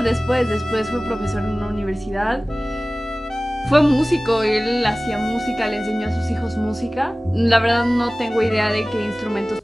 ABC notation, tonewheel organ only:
X:1
M:12/8
L:1/8
Q:3/8=50
K:D
V:1 name="Tonewheel organ"
[G,DF]6 [B,CG]6 | [=CEF]12 |]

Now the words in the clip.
después, después fue profesor en una universidad fue músico, él hacía música, le enseñó a sus hijos música. La verdad no tengo idea de qué instrumentos